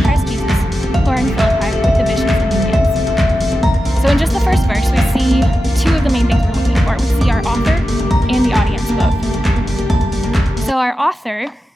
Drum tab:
HH |xxoxxxoxxxoxxxox|xxoxxxoxxxoxxxox|xxoxxxoxxxoxxxox|xxoxxxoxxxoxxxox|
CP |----x-------x---|----x-------x---|----x-------x---|----x-------x---|
BD |o---o---o---o---|o---o---o---o---|o---o---o---o---|o---o---o---o---|

HH |xxoxxxoxxxoxxxox|xxoxxxoxxxoxxxox|
CP |----x-------x---|----x-------x---|
BD |o---o---o---o---|o---o---o---o---|